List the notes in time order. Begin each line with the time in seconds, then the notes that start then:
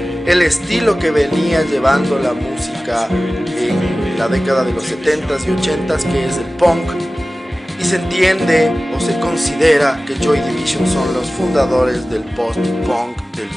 Already playing: C#4 F4 A#4
0.71 F3 C#4 F4 A#4
1.00 A#3 D#4 F4
1.31 D#3 F#3 A#3 D#4 F4
1.61 A#3 D#4 F4
1.91 F#3 A#3 D#4 F4
2.21 A#3 D#4 F4
3.09 F#3 A#3 D#4 F4
3.39 A#3 D#4 F4
3.68 G#2 D#3 F#3 G#3 C4 G#4
3.98 F#3 G#3 C4 G#4
4.28 F#3 G#3 C4 G#4
4.58 F#3 G#3 C4 G#4
5.46 F#3 G#3 C4 G#4
5.76 F#3 G#3 C4 G#4
6.04 C#3 F3 G#3 C4 F4
6.34 G#3 C4 F4
6.64 F3 G#3 C4 F4
6.94 G#3 C4 F4
7.81 F3 G#3 C4 F4
8.10 G#3 C4 F4
8.39 A#2 F3 A#3 C#4 F4
8.69 A#3 C#4 F4
8.99 F3 A#3 C#4 F4
9.29 A#3 C#4 F4
10.19 F3 A#3 C#4 F4
10.49 A#3 D#4 F4
10.78 D#3 F#3 A#3 D#4 F4
11.08 A#3 D#4 F4
11.38 F#3 A#3 D#4 F4
11.68 A#3 D#4 F4
12.55 F#3 A#3 D#4 F4
12.85 A#3 D#4 F4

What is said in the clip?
el estilo que venía llevando la música en la década de los 70s y 80s, que es el punk. Y se entiende o se considera que Joy Division son los fundadores del post-punk del